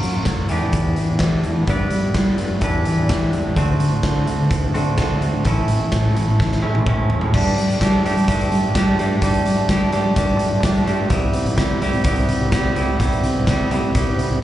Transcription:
Already playing: F#3 A#3 C#4 F4
0.03 F#3, closed hi-hat
0.16 F#2
0.25 F#2, kick, snare, closed hi-hat
0.49 E2 E3 B3 D4 G4, closed hi-hat
0.63 E3
0.73 E2, kick, closed hi-hat
0.96 E3, closed hi-hat
1.09 E2
1.19 E3, kick, snare, closed hi-hat
1.43 E2, closed hi-hat
1.57 E3
1.67 G2 G3 B3 E4 B4 D5, kick, closed hi-hat
1.90 G3, closed hi-hat
2.03 G2
2.14 G3, kick, snare, closed hi-hat
2.38 G2, closed hi-hat
2.50 F#2
2.61 E2 E3 G3 D4 E4 B4, kick, closed hi-hat
2.85 E3, closed hi-hat
2.97 E2
3.09 E3, kick, snare, closed hi-hat
3.33 E2, closed hi-hat
3.46 A1
3.56 D2 D3 A3 C4 F#4, kick, closed hi-hat
3.80 D3, closed hi-hat
3.92 D2
4.03 D3, kick, snare, closed hi-hat
4.27 D2, closed hi-hat
4.39 D3
4.51 D2, kick, closed hi-hat
4.74 D3 A3 C4 F#4, closed hi-hat
4.87 D2
4.98 D3 A3 C4 F#4, kick, snare, closed hi-hat
5.21 D2, closed hi-hat
5.34 D3
5.45 A1 A2 E3 A3 C#4 E4, kick, closed hi-hat
5.68 A2, closed hi-hat
5.79 A1
5.92 A2, kick, snare, closed hi-hat
6.16 A1, closed hi-hat
6.28 A2
6.40 A1, kick, snare
6.52 snare
6.62 A2 E3 A3 C#4 E4
6.75 A1, high tom
6.86 A2 E3 A3 C#4 E4, kick, mid tom
7.10 A1, floor tom
7.21 A2, floor tom
7.34 G2 G3 A3 D4 G4, kick, crash
7.58 G3, closed hi-hat
7.70 G2, closed hi-hat
7.79 G3 A3 D4 G4, kick, snare, closed hi-hat
8.05 G2 G3 A3 D4 G4, closed hi-hat
8.17 G3, closed hi-hat
8.28 G2 G3 A3 D4 G4, kick, closed hi-hat
8.40 closed hi-hat
8.51 G3, closed hi-hat
8.64 G2
8.75 G3 A3 D4 G4, kick, snare, closed hi-hat
8.98 G2 G3 A3 D4 G4, closed hi-hat
9.22 G2 G3 A3 D4 G4, kick, closed hi-hat
9.34 closed hi-hat
9.44 G3, closed hi-hat
9.57 G2
9.69 G3 A3 D4 G4, kick, snare, closed hi-hat
9.92 G2 G3 A3 D4 G4, closed hi-hat
10.05 G3
10.16 G2 G3 A3 D4 G4, kick, closed hi-hat
10.39 G3, closed hi-hat
10.52 G2
10.63 G3 A3 D4 G4, kick, snare, closed hi-hat
10.75 closed hi-hat
10.86 G2 G3 A3 D4 G4, closed hi-hat
11.09 C2 C3 G3 B3 E4 G4, kick, closed hi-hat
11.33 C3, closed hi-hat
11.46 C2, closed hi-hat
11.56 C3 G3 B3 E4 G4, kick, snare, closed hi-hat
11.81 C2 C3 G3 B3 E4 G4, closed hi-hat
11.93 C3, closed hi-hat
12.04 C2 C3 G3 B3 E4 G4, kick, closed hi-hat
12.16 closed hi-hat
12.29 C3, closed hi-hat
12.41 C2
12.51 C3 G3 B3 E4 G4, kick, snare, closed hi-hat
12.75 C2 C3 G3 B3 E4 G4, closed hi-hat
12.99 C2 C3 G3 B3 E4 G4, kick, closed hi-hat
13.12 closed hi-hat
13.23 C3, closed hi-hat
13.35 C2
13.47 C3 G3 B3 E4 G4, kick, snare, closed hi-hat
13.70 C2 C3 G3 B3 E4 G4, closed hi-hat
13.83 C3
13.94 C2 C3 G3 B3 E4 G4, kick, closed hi-hat
14.18 C3, closed hi-hat
14.31 C2

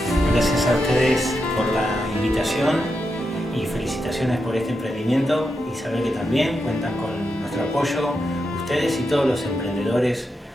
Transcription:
Already playing: B2 G4 B4
0.05 F2 D4
0.10 F4
0.23 A3
0.40 C4 A4
0.57 C3
0.75 A4
0.91 A3
1.08 C4 A4
1.26 C3
1.42 A3 B3 F4
1.59 C3
1.76 C4 A4
1.94 A3
2.12 A2 B3 E4
2.30 A3
2.47 C4 G4
2.65 E3
2.84 A3
3.00 A3
3.18 C4 G4
3.35 E3
3.53 A3
3.71 E3
3.88 C4 G4
4.05 A3
4.22 A2 C4
4.90 A3 E4
5.24 D4
5.57 C4 A4
5.88 C4
6.21 E2 D4
6.53 D4
6.87 G3 E4
7.51 D4 E4 B4
7.83 D4
8.14 F2 C4
8.45 F4
8.78 C4 E4
9.44 D4 A4
9.79 C4

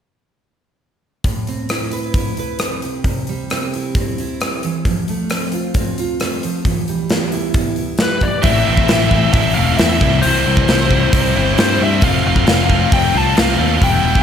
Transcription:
1.24 A2, kick, open hi-hat
1.47 C4, open hi-hat
1.69 E4, cross-stick, open hi-hat
1.92 B4, open hi-hat
2.14 E4, kick, open hi-hat
2.37 B4, open hi-hat
2.59 C4, cross-stick, open hi-hat
2.82 C3, open hi-hat
3.04 C3, kick, open hi-hat
3.27 G3, open hi-hat
3.50 C4, cross-stick, open hi-hat
3.74 E4, open hi-hat
3.95 C4, kick, open hi-hat
4.18 E4, open hi-hat
4.41 G3, cross-stick, open hi-hat
4.63 E3, open hi-hat
4.85 F3, kick, open hi-hat
5.08 A3, open hi-hat
5.30 C4, cross-stick, open hi-hat
5.52 F4, open hi-hat
5.74 C4, kick, open hi-hat
5.98 F4, open hi-hat
6.20 A3, cross-stick, open hi-hat
6.43 F3, open hi-hat
6.65 E3, kick, open hi-hat
6.88 G3, open hi-hat
7.10 B3, snare, open hi-hat
7.32 E4, open hi-hat
7.54 B3, kick, open hi-hat
7.76 E4, open hi-hat
7.98 G3, snare, open hi-hat
8.02 B4
8.21 E3 D5, kick, open hi-hat
8.42 A1 A2 E3 A3 C4 E4 E5, kick, open hi-hat
8.65 A1 A3 C4 E4 E5
8.77 kick
8.88 A1 E3 A3 C4 E4, snare, open hi-hat
9.10 A2 E3 A3 C4 E4, kick
9.33 A1 E3 A3 C4 E4 E5, kick, open hi-hat
9.55 E1 A2 E3 A3 C4 E4 F5
9.77 E2 E3 A3 C4 E5, snare, open hi-hat
9.81 E4
10.01 C2 C3 E3 G3 C4 E4, kick
10.21 C2 C3 E3 G3 C4 C5, open hi-hat
10.26 E4
10.47 C2 G3 C4 E4
10.57 kick
10.68 C2 E3 G3 C4 E4, snare, open hi-hat
10.91 C3 E3 G3 C4 E4, kick
11.12 C2 E3 G3 C4 E4, kick, open hi-hat
11.35 G1 C3 E3 G3 C4 E4
11.58 G2 E3 G3 C4 E4 C5, snare, open hi-hat
11.80 G2 G3 C4 E4 E5
12.01 F1 F3 A3 C4 F4 F5, kick, open hi-hat
12.24 F1 A3 C4 F4 F5
12.36 kick
12.46 F1 F3 A3 C4 F4, snare, open hi-hat
12.68 F3 A3 C4 F4, kick
12.73 A3 C4 F4
12.91 F1 F3 A3 C4 F4 G5, kick, open hi-hat
13.14 C2 F3 A3 C4 F4
13.18 A5
13.35 C2 F3 A3 C4 F4, snare, open hi-hat
13.40 F5
13.58 D#2 A3 C4 F4
13.79 E1 E3 G3 B3 E4, kick, open hi-hat
13.84 G5
14.02 E1 G3 B3 E4
14.15 kick

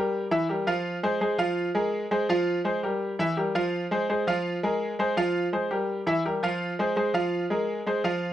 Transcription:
Already playing: G3 G4 A#4
0.31 E3 E4 E5
0.49 G3 G4 A#4
0.67 F3 F4 F5
1.03 G#3 G#4 C5
1.21 G#3 G#4 C5
1.38 F3 F4 F5
1.75 G#3 G#4 A#4
2.11 G#3 G#4 C5
2.29 F3 F4 F5
2.65 G#3 G#4 C5
2.83 G3 G4 A#4
3.19 E3 E4 E5
3.37 G3 G4 A#4
3.55 F3 F4 F5
3.91 G#3 G#4 C5
4.09 G#3 G#4 C5
4.27 F3 F4 F5
4.63 G#3 G#4 A#4
4.99 G#3 G#4 C5
5.17 F3 F4 F5
5.53 G#3 G#4 C5
5.71 G3 G4 A#4
6.07 E3 E4 E5
6.25 G3 G4 A#4
6.43 F3 F4 F5
6.79 G#3 G#4 C5
6.96 G#3 G#4 C5
7.14 F3 F4 F5
7.50 G#3 G#4 A#4
7.86 G#3 G#4 C5
8.04 F3 F4 F5

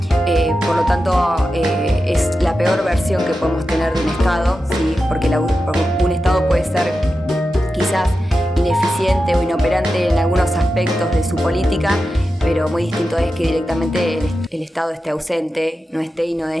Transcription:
0.00 high conga
0.10 F2 F3 G#3 C4 F4 G#4 C5 F5, kick, closed hi-hat, muted conga, low conga
0.35 G#4, kick, closed hi-hat, high conga
0.49 G#2 A#5
0.61 G#4 C5 F5, finger snap, snare, closed hi-hat, high conga
0.75 snare, high conga
0.87 F2 A#3 G#5, kick, closed hi-hat, muted conga, low conga
1.01 high conga, low conga
1.11 F3 C4 G#4 C5 F5 G5, kick, closed hi-hat, muted conga
1.37 C2 D#4 G#4 C5 F5, kick, closed hi-hat
1.63 G2 F4 G#4 C5 F5, finger snap, snare, closed hi-hat, muted conga
1.78 high conga
1.87 F#2 D#5, kick, snare, closed hi-hat, muted conga
2.03 high conga
2.14 F2 D#3 A3 D#4 F4 A4 C5 F5, kick, closed hi-hat, muted conga, low conga
2.40 A3, kick, closed hi-hat, high conga
2.54 A2
2.65 D#4 F4 A4 C5 G5, finger snap, snare, closed hi-hat, muted conga, high conga
2.79 snare, high conga
2.92 F2 A3, kick, closed hi-hat, muted conga, low conga
3.04 F2, high conga, low conga
3.17 F3 C4 D#4 F4 A4 C5 F5, snare, muted conga
3.31 snare
3.42 C2 D#4 F4 A4 C5 F5, muted conga
3.69 C2 F4 F5 A5, finger snap, snare, muted conga
3.81 A5 C6, high conga
3.94 B1, snare
4.06 C6 D#6, snare, high conga
4.19 A#1 A#2 A#3 F4 A#4 C#5, kick, closed hi-hat, low conga
4.45 C4, kick, closed hi-hat, muted conga, high conga
4.59 C#2
4.69 F4 A#4 C#5, finger snap, snare, closed hi-hat, high conga
4.84 snare, high conga
4.96 A#1 C4, kick, closed hi-hat, muted conga, low conga
5.01 G5
5.09 high conga, low conga
5.22 A#2 C#4 F4 A#4 C5, kick, closed hi-hat, muted conga
5.48 F2 D#4 F4 A#4 C#5, kick, snare, closed hi-hat
5.67 E5
5.73 F2 F4 A#4 C#5 F5, finger snap, snare, closed hi-hat, muted conga
5.86 high conga
5.99 E2, kick, closed hi-hat, muted conga
6.13 high conga
6.24 D#2 D#3 G3 D#4 G4 A#4 C#5 D#5, kick, closed hi-hat, low conga
6.51 C4 D#5, kick, closed hi-hat, muted conga, high conga
6.66 G2
6.76 G4 A#4 D#5, finger snap, snare, closed hi-hat, high conga
6.91 snare, high conga
7.03 D#2 C4, kick, closed hi-hat, low conga
7.17 high conga, low conga
7.28 D#3 D#4 G4 A#4 D#5, closed hi-hat
7.53 A#1 F4 G4 A#4 D#5, kick, closed hi-hat, muted conga
7.79 G2 G4 A#4 D#5, finger snap, snare, closed hi-hat, muted conga
7.94 high conga
8.04 F#2, kick, snare, closed hi-hat, muted conga
8.19 high conga
8.31 F2 F3 G#3 C4 F4 G#4 C5 F5, kick, closed hi-hat, low conga
8.56 G#4, kick, closed hi-hat, high conga
8.68 G#2 A#5
8.82 G#4 C5 F5, finger snap, snare, closed hi-hat, muted conga, high conga
8.95 snare, high conga
9.08 F2 A#3 G#5, kick, closed hi-hat, muted conga, low conga
9.23 high conga, low conga
9.32 F3 C4 G#4 C5 F5, kick, closed hi-hat, muted conga
9.58 C2 D#4 G#4 C5 D#5 F5, kick, snare, closed hi-hat
9.83 G2 F4 G#4 C5 F5, finger snap, snare, closed hi-hat
9.99 high conga
10.10 F#2 F5, kick, closed hi-hat, muted conga
10.25 high conga
10.34 F2 D#3 A3 C4 D#4 F4 A4 C5 F5, kick, closed hi-hat, muted conga, low conga
10.61 A3, kick, closed hi-hat, high conga
10.73 A2
10.86 D#4 F4 A4 C5 D#5, finger snap, snare, closed hi-hat, muted conga, high conga
11.01 high conga
11.12 F2 A3, kick, closed hi-hat, muted conga, low conga
11.26 high conga, low conga
11.36 F2 C4 D#4 F4 A4 C5 F5, closed hi-hat, muted conga
11.51 C2
11.62 D#4 F4 A4 C5 F5, kick, closed hi-hat, muted conga
11.76 D#2
11.89 F2 D#4 F4 A4 C5 F5, finger snap, snare, closed hi-hat, muted conga
12.03 high conga
12.15 F#2, kick, open hi-hat, muted conga
12.29 high conga
12.39 F2 D#3 C4 D#4 F4 A4 C5 F5, kick, closed hi-hat, low conga
12.66 A3, closed hi-hat, muted conga, high conga
12.79 A2
12.91 D#4 A4 C5 F5, finger snap, snare, closed hi-hat, muted conga, high conga
13.05 snare
13.18 F2 C4 D#4 A4 C5 F5, kick, closed hi-hat, muted conga, low conga
13.32 closed hi-hat, high conga
13.44 F3 D#4 A4 C5 F5, kick, closed hi-hat
13.69 C2 A#3 D#4, snare, closed hi-hat
13.83 closed hi-hat
13.95 G2 C4 D#4 A4 C5 F5, finger snap, snare, closed hi-hat
14.09 high conga
14.20 F#2, kick, snare, closed hi-hat
14.35 high conga

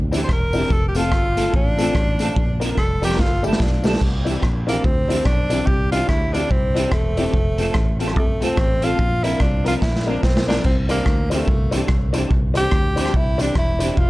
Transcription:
Already playing: D2
0.12 E3 C4 D4 E4 G4, closed hi-hat, tambourine
0.24 C5
0.29 E1 A#4, kick, cross-stick
0.53 E3 C4 D4 E4 G4, open hi-hat, tambourine
0.70 F1 A4, kick, hi-hat pedal
0.88 G4
0.95 A3 C4 F4 A4, closed hi-hat, tambourine
1.12 G1, kick, cross-stick
1.36 A3 C4 F4 A4, closed hi-hat, tambourine
1.54 A1 D4, kick
1.77 A3 C4 F4 A4, closed hi-hat, tambourine
1.95 A1, kick, cross-stick
2.19 A3 C4 F4 A4, closed hi-hat, tambourine
2.36 A#1, kick
2.60 F3 C4 D4 A#4, closed hi-hat, tambourine
2.77 F1 A4, kick, cross-stick
3.01 F3 C4 D4 G4 A#4, closed hi-hat, tambourine
3.11 cross-stick
3.19 G1 F4, kick, snare
3.42 G3 A3 D4 E4 G4 A4, tambourine
3.53 snare
3.60 B1 D4, kick, snare
3.83 G3 A3 D4 G4 A4, snare, tambourine
3.93 snare
4.01 C2, kick, crash
4.25 E3 C4 D4 E4 G4, closed hi-hat
4.43 A#1, kick, cross-stick
4.66 E3 A#3 C4 D4 E4 G4, closed hi-hat
4.84 D2 C4, kick
5.08 E3 C4 D4 E4 G4, closed hi-hat
5.25 B1 D4, kick, cross-stick
5.50 E3 C4 D4 E4 G4, closed hi-hat
5.66 C2 G4, kick
5.91 E3 C4 D4 E4 F4 G4, closed hi-hat
6.09 D2 E4, kick, cross-stick
6.33 E3 C4 D4 E4 G4, closed hi-hat
6.51 C2 C4, kick
6.74 E3 C4 D4 E4 G4, closed hi-hat
6.92 E1 A3, kick, cross-stick
7.17 E3 C4 D4 E4 G4, closed hi-hat
7.33 F1, kick
7.58 A3 C4 F4 A4, closed hi-hat
7.74 A1, kick, cross-stick
7.99 A3 C4 F4 A4, closed hi-hat
8.08 cross-stick
8.16 C2 A3, kick
8.41 A3 C4 F4 A4, closed hi-hat
8.57 A1, kick, cross-stick
8.82 A3 C4 F4 A4, closed hi-hat
8.99 A#1, kick
9.23 F3 C4 D4 E4 A#4, closed hi-hat
9.40 C2 D4, kick, cross-stick
9.64 F3 C4 D4 F4 A#4, closed hi-hat
9.82 A#1 E4, kick, snare
9.96 snare
10.06 F3 C4 D4 A#4
10.23 B1 C4, kick, snare
10.37 snare
10.47 F3 C4 D4 A#4, snare
10.64 C2 C4, kick, crash
10.89 E3 A#3 C4 D4 E4 G4 C5, closed hi-hat, tambourine
11.06 D2, kick, cross-stick
11.30 E3 A3 C4 D4 E4 G4 C5, closed hi-hat, tambourine
11.47 C2, kick
11.71 E3 C4 D4 E4 G4 C5, closed hi-hat, tambourine
11.88 C2, kick, cross-stick
12.13 E3 C4 D4 E4 G4 C5, closed hi-hat, tambourine
12.30 C2, kick
12.54 E3 C4 D4 E4 G4 C5, closed hi-hat, tambourine
12.71 D2, kick, cross-stick
12.96 E3 C4 D4 E4 G4 C5, closed hi-hat, tambourine
13.06 cross-stick
13.14 C2 E4, kick
13.38 E3 C4 D4 E4 G4 C5, closed hi-hat, tambourine
13.55 E1 E4, kick, cross-stick
13.79 E3 C4 D4 E4 G4 C5, closed hi-hat, tambourine
13.97 F1 F4, kick

